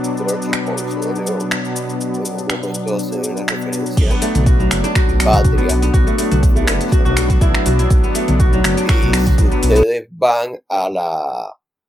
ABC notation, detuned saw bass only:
X:1
M:4/4
L:1/16
Q:"Swing 16ths" 1/4=122
K:Bm
V:1 name="Detuned saw bass" clef=bass
z16 | z16 | B,,, z2 B,,,3 F,,, z2 B,,,3 B,,, z B,,,2 | B,,, z2 B,,,3 F,,, z2 B,,,3 B,,, z B,,,2 |
B,,, z2 B,,,3 F,,, z2 B,,,3 B,,, z B,,,2 |]